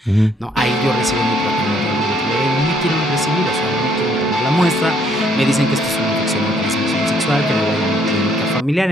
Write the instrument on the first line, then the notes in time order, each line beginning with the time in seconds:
overdriven electric guitar
0.57 D3 A3 C4 F#4 A4
1.15 A3 C4 F#4 A4
2.01 C4 F#4 A4
2.30 A3 C4 F#4 A4
2.58 C4 F#4 A4
2.87 D3 A3 C4 F#4 A4
3.46 A3 C4 F#4 A4
4.32 C4 F#4 A4
4.61 A3 C4 F#4 A4
4.90 C4 F#4 A4
5.19 A2 E3 A3 C4 E4
5.76 E3 A3 C4 E4
6.62 A3 C4 E4
6.92 E3 A3 C4 E4
7.20 A3 C4 E4
7.49 A2 E3 A3 C4 E4
8.06 E3 A3 C4 E4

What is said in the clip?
Ujú. ¿no? Ahí yo recibo mi tratamiento antirretroviral y no me quieren recibir, o sea, no me quieren tomar la muestra. Me dicen que esto es una infección de transmisión sexual, que me vaya a mi clínica familiar.